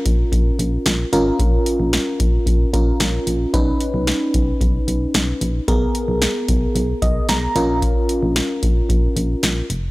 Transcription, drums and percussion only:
0, 0, Header, 1, 2, 480
1, 0, Start_track
1, 0, Tempo, 535714
1, 1250, Time_signature, 4, 2, 24, 8
1, 8876, End_track
2, 0, Start_track
2, 0, Title_t, "Drums"
2, 50, Note_on_c, 9, 42, 71
2, 52, Note_on_c, 9, 36, 84
2, 140, Note_off_c, 9, 42, 0
2, 141, Note_off_c, 9, 36, 0
2, 289, Note_on_c, 9, 36, 82
2, 293, Note_on_c, 9, 42, 66
2, 378, Note_off_c, 9, 36, 0
2, 382, Note_off_c, 9, 42, 0
2, 532, Note_on_c, 9, 42, 69
2, 622, Note_off_c, 9, 42, 0
2, 768, Note_on_c, 9, 42, 73
2, 772, Note_on_c, 9, 38, 116
2, 858, Note_off_c, 9, 42, 0
2, 861, Note_off_c, 9, 38, 0
2, 1011, Note_on_c, 9, 42, 68
2, 1100, Note_off_c, 9, 42, 0
2, 1250, Note_on_c, 9, 36, 102
2, 1251, Note_on_c, 9, 42, 70
2, 1339, Note_off_c, 9, 36, 0
2, 1340, Note_off_c, 9, 42, 0
2, 1490, Note_on_c, 9, 42, 66
2, 1579, Note_off_c, 9, 42, 0
2, 1730, Note_on_c, 9, 42, 64
2, 1731, Note_on_c, 9, 38, 105
2, 1819, Note_off_c, 9, 42, 0
2, 1820, Note_off_c, 9, 38, 0
2, 1970, Note_on_c, 9, 42, 70
2, 1972, Note_on_c, 9, 36, 83
2, 2060, Note_off_c, 9, 42, 0
2, 2061, Note_off_c, 9, 36, 0
2, 2209, Note_on_c, 9, 36, 83
2, 2213, Note_on_c, 9, 42, 65
2, 2299, Note_off_c, 9, 36, 0
2, 2302, Note_off_c, 9, 42, 0
2, 2451, Note_on_c, 9, 36, 80
2, 2452, Note_on_c, 9, 42, 70
2, 2541, Note_off_c, 9, 36, 0
2, 2542, Note_off_c, 9, 42, 0
2, 2688, Note_on_c, 9, 42, 73
2, 2692, Note_on_c, 9, 38, 114
2, 2778, Note_off_c, 9, 42, 0
2, 2781, Note_off_c, 9, 38, 0
2, 2930, Note_on_c, 9, 42, 67
2, 3020, Note_off_c, 9, 42, 0
2, 3170, Note_on_c, 9, 36, 104
2, 3170, Note_on_c, 9, 42, 69
2, 3259, Note_off_c, 9, 36, 0
2, 3260, Note_off_c, 9, 42, 0
2, 3409, Note_on_c, 9, 42, 63
2, 3499, Note_off_c, 9, 42, 0
2, 3649, Note_on_c, 9, 42, 63
2, 3650, Note_on_c, 9, 38, 104
2, 3739, Note_off_c, 9, 42, 0
2, 3740, Note_off_c, 9, 38, 0
2, 3890, Note_on_c, 9, 42, 69
2, 3892, Note_on_c, 9, 36, 82
2, 3980, Note_off_c, 9, 42, 0
2, 3981, Note_off_c, 9, 36, 0
2, 4129, Note_on_c, 9, 36, 86
2, 4133, Note_on_c, 9, 42, 64
2, 4218, Note_off_c, 9, 36, 0
2, 4222, Note_off_c, 9, 42, 0
2, 4372, Note_on_c, 9, 42, 72
2, 4462, Note_off_c, 9, 42, 0
2, 4609, Note_on_c, 9, 42, 74
2, 4612, Note_on_c, 9, 38, 114
2, 4698, Note_off_c, 9, 42, 0
2, 4702, Note_off_c, 9, 38, 0
2, 4851, Note_on_c, 9, 42, 67
2, 4940, Note_off_c, 9, 42, 0
2, 5090, Note_on_c, 9, 36, 106
2, 5090, Note_on_c, 9, 42, 75
2, 5179, Note_off_c, 9, 36, 0
2, 5180, Note_off_c, 9, 42, 0
2, 5330, Note_on_c, 9, 42, 66
2, 5420, Note_off_c, 9, 42, 0
2, 5570, Note_on_c, 9, 42, 64
2, 5571, Note_on_c, 9, 38, 105
2, 5659, Note_off_c, 9, 42, 0
2, 5660, Note_off_c, 9, 38, 0
2, 5810, Note_on_c, 9, 42, 72
2, 5812, Note_on_c, 9, 36, 81
2, 5900, Note_off_c, 9, 42, 0
2, 5901, Note_off_c, 9, 36, 0
2, 6053, Note_on_c, 9, 42, 64
2, 6143, Note_off_c, 9, 42, 0
2, 6291, Note_on_c, 9, 36, 82
2, 6292, Note_on_c, 9, 42, 70
2, 6381, Note_off_c, 9, 36, 0
2, 6382, Note_off_c, 9, 42, 0
2, 6529, Note_on_c, 9, 42, 74
2, 6532, Note_on_c, 9, 38, 111
2, 6618, Note_off_c, 9, 42, 0
2, 6622, Note_off_c, 9, 38, 0
2, 6771, Note_on_c, 9, 42, 69
2, 6860, Note_off_c, 9, 42, 0
2, 7010, Note_on_c, 9, 36, 109
2, 7010, Note_on_c, 9, 42, 73
2, 7099, Note_off_c, 9, 36, 0
2, 7100, Note_off_c, 9, 42, 0
2, 7250, Note_on_c, 9, 42, 68
2, 7340, Note_off_c, 9, 42, 0
2, 7490, Note_on_c, 9, 42, 63
2, 7491, Note_on_c, 9, 38, 105
2, 7579, Note_off_c, 9, 42, 0
2, 7580, Note_off_c, 9, 38, 0
2, 7730, Note_on_c, 9, 42, 69
2, 7732, Note_on_c, 9, 36, 82
2, 7820, Note_off_c, 9, 42, 0
2, 7821, Note_off_c, 9, 36, 0
2, 7969, Note_on_c, 9, 36, 84
2, 7973, Note_on_c, 9, 42, 65
2, 8059, Note_off_c, 9, 36, 0
2, 8062, Note_off_c, 9, 42, 0
2, 8212, Note_on_c, 9, 42, 70
2, 8302, Note_off_c, 9, 42, 0
2, 8449, Note_on_c, 9, 42, 73
2, 8452, Note_on_c, 9, 38, 112
2, 8538, Note_off_c, 9, 42, 0
2, 8542, Note_off_c, 9, 38, 0
2, 8691, Note_on_c, 9, 42, 66
2, 8781, Note_off_c, 9, 42, 0
2, 8876, End_track
0, 0, End_of_file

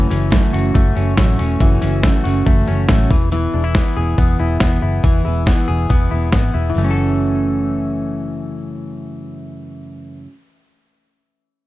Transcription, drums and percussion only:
0, 0, Header, 1, 2, 480
1, 0, Start_track
1, 0, Key_signature, 3, "minor"
1, 0, Tempo, 429799
1, 1792, Time_signature, 4, 2, 24, 8
1, 13024, End_track
2, 0, Start_track
2, 0, Title_t, "Drums"
2, 126, Note_on_c, 9, 46, 76
2, 238, Note_off_c, 9, 46, 0
2, 359, Note_on_c, 9, 36, 121
2, 360, Note_on_c, 9, 38, 114
2, 360, Note_on_c, 9, 42, 61
2, 471, Note_off_c, 9, 36, 0
2, 472, Note_off_c, 9, 38, 0
2, 472, Note_off_c, 9, 42, 0
2, 607, Note_on_c, 9, 46, 58
2, 718, Note_off_c, 9, 46, 0
2, 840, Note_on_c, 9, 36, 99
2, 842, Note_on_c, 9, 42, 69
2, 951, Note_off_c, 9, 36, 0
2, 954, Note_off_c, 9, 42, 0
2, 1080, Note_on_c, 9, 46, 50
2, 1192, Note_off_c, 9, 46, 0
2, 1312, Note_on_c, 9, 38, 102
2, 1317, Note_on_c, 9, 42, 65
2, 1318, Note_on_c, 9, 36, 96
2, 1424, Note_off_c, 9, 38, 0
2, 1429, Note_off_c, 9, 42, 0
2, 1430, Note_off_c, 9, 36, 0
2, 1555, Note_on_c, 9, 46, 62
2, 1667, Note_off_c, 9, 46, 0
2, 1791, Note_on_c, 9, 42, 75
2, 1792, Note_on_c, 9, 36, 109
2, 1902, Note_off_c, 9, 42, 0
2, 1904, Note_off_c, 9, 36, 0
2, 2033, Note_on_c, 9, 46, 73
2, 2144, Note_off_c, 9, 46, 0
2, 2272, Note_on_c, 9, 36, 111
2, 2272, Note_on_c, 9, 38, 108
2, 2272, Note_on_c, 9, 42, 66
2, 2384, Note_off_c, 9, 36, 0
2, 2384, Note_off_c, 9, 38, 0
2, 2384, Note_off_c, 9, 42, 0
2, 2517, Note_on_c, 9, 46, 59
2, 2629, Note_off_c, 9, 46, 0
2, 2753, Note_on_c, 9, 36, 99
2, 2753, Note_on_c, 9, 42, 58
2, 2865, Note_off_c, 9, 36, 0
2, 2865, Note_off_c, 9, 42, 0
2, 2989, Note_on_c, 9, 46, 50
2, 3100, Note_off_c, 9, 46, 0
2, 3223, Note_on_c, 9, 38, 95
2, 3228, Note_on_c, 9, 42, 68
2, 3232, Note_on_c, 9, 36, 104
2, 3335, Note_off_c, 9, 38, 0
2, 3339, Note_off_c, 9, 42, 0
2, 3344, Note_off_c, 9, 36, 0
2, 3467, Note_on_c, 9, 46, 63
2, 3469, Note_on_c, 9, 36, 85
2, 3579, Note_off_c, 9, 46, 0
2, 3580, Note_off_c, 9, 36, 0
2, 3709, Note_on_c, 9, 42, 69
2, 3820, Note_off_c, 9, 42, 0
2, 4186, Note_on_c, 9, 38, 105
2, 4186, Note_on_c, 9, 42, 58
2, 4188, Note_on_c, 9, 36, 104
2, 4298, Note_off_c, 9, 38, 0
2, 4298, Note_off_c, 9, 42, 0
2, 4300, Note_off_c, 9, 36, 0
2, 4670, Note_on_c, 9, 36, 93
2, 4672, Note_on_c, 9, 42, 63
2, 4781, Note_off_c, 9, 36, 0
2, 4783, Note_off_c, 9, 42, 0
2, 5141, Note_on_c, 9, 38, 95
2, 5146, Note_on_c, 9, 42, 57
2, 5150, Note_on_c, 9, 36, 99
2, 5253, Note_off_c, 9, 38, 0
2, 5258, Note_off_c, 9, 42, 0
2, 5262, Note_off_c, 9, 36, 0
2, 5627, Note_on_c, 9, 36, 106
2, 5627, Note_on_c, 9, 42, 71
2, 5739, Note_off_c, 9, 36, 0
2, 5739, Note_off_c, 9, 42, 0
2, 6107, Note_on_c, 9, 36, 107
2, 6108, Note_on_c, 9, 38, 99
2, 6108, Note_on_c, 9, 42, 62
2, 6219, Note_off_c, 9, 36, 0
2, 6220, Note_off_c, 9, 38, 0
2, 6220, Note_off_c, 9, 42, 0
2, 6591, Note_on_c, 9, 36, 88
2, 6591, Note_on_c, 9, 42, 61
2, 6703, Note_off_c, 9, 36, 0
2, 6703, Note_off_c, 9, 42, 0
2, 7064, Note_on_c, 9, 38, 85
2, 7069, Note_on_c, 9, 42, 61
2, 7073, Note_on_c, 9, 36, 100
2, 7175, Note_off_c, 9, 38, 0
2, 7180, Note_off_c, 9, 42, 0
2, 7185, Note_off_c, 9, 36, 0
2, 13024, End_track
0, 0, End_of_file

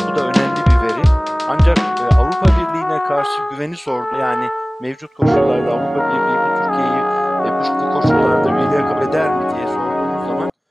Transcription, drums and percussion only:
0, 0, Header, 1, 2, 480
1, 0, Start_track
1, 0, Key_signature, -6, "minor"
1, 0, Tempo, 705882
1, 1665, Time_signature, 4, 2, 24, 8
1, 7139, End_track
2, 0, Start_track
2, 0, Title_t, "Drums"
2, 0, Note_on_c, 9, 42, 65
2, 67, Note_off_c, 9, 42, 0
2, 123, Note_on_c, 9, 42, 41
2, 191, Note_off_c, 9, 42, 0
2, 232, Note_on_c, 9, 42, 80
2, 246, Note_on_c, 9, 38, 110
2, 249, Note_on_c, 9, 39, 90
2, 300, Note_off_c, 9, 42, 0
2, 314, Note_off_c, 9, 38, 0
2, 317, Note_off_c, 9, 39, 0
2, 382, Note_on_c, 9, 42, 47
2, 450, Note_off_c, 9, 42, 0
2, 452, Note_on_c, 9, 36, 94
2, 478, Note_on_c, 9, 42, 61
2, 520, Note_off_c, 9, 36, 0
2, 546, Note_off_c, 9, 42, 0
2, 606, Note_on_c, 9, 42, 46
2, 674, Note_off_c, 9, 42, 0
2, 705, Note_on_c, 9, 36, 77
2, 719, Note_on_c, 9, 42, 74
2, 773, Note_off_c, 9, 36, 0
2, 787, Note_off_c, 9, 42, 0
2, 861, Note_on_c, 9, 42, 40
2, 929, Note_off_c, 9, 42, 0
2, 951, Note_on_c, 9, 42, 59
2, 1019, Note_off_c, 9, 42, 0
2, 1085, Note_on_c, 9, 36, 88
2, 1099, Note_on_c, 9, 42, 42
2, 1153, Note_off_c, 9, 36, 0
2, 1167, Note_off_c, 9, 42, 0
2, 1196, Note_on_c, 9, 42, 61
2, 1201, Note_on_c, 9, 38, 87
2, 1204, Note_on_c, 9, 39, 72
2, 1264, Note_off_c, 9, 42, 0
2, 1269, Note_off_c, 9, 38, 0
2, 1272, Note_off_c, 9, 39, 0
2, 1339, Note_on_c, 9, 42, 46
2, 1407, Note_off_c, 9, 42, 0
2, 1435, Note_on_c, 9, 36, 81
2, 1439, Note_on_c, 9, 42, 51
2, 1503, Note_off_c, 9, 36, 0
2, 1507, Note_off_c, 9, 42, 0
2, 1578, Note_on_c, 9, 42, 42
2, 1646, Note_off_c, 9, 42, 0
2, 1667, Note_on_c, 9, 36, 99
2, 1685, Note_on_c, 9, 38, 75
2, 1735, Note_off_c, 9, 36, 0
2, 1753, Note_off_c, 9, 38, 0
2, 7139, End_track
0, 0, End_of_file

